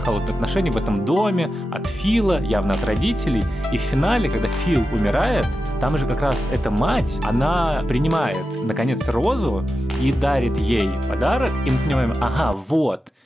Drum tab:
HH |xxxx----|xxxxxxxx|xxxxxxxx|xxxxxxxx|
CP |--------|----x---|----x---|----x---|
BD |--------|o----o-o|-----o--|o----o-o|

HH |xxxxxxxx|xxxxxxxx|xxxxxxxx|
CP |----x---|----x---|----x---|
BD |--------|o----o-o|-----o--|